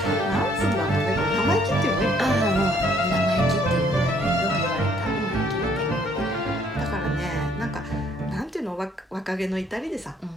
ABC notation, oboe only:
X:1
M:3/4
L:1/16
Q:1/4=108
K:Gm
V:1 name="Oboe"
A G A2 B G A2 B3 z | [K:Dm] d2 c2 d e f2 e f e2 | d2 c2 d e f2 e c B2 | A2 G2 A B c B G F2 E |
D8 z4 |]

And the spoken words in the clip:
なんつうんだろうねこれ生意気っていうの？一般的あもう生意気っていうんだね、うん。よく言われた。うん生意気って、だからねなんかなんていうのわ若気の至りでさ、うん。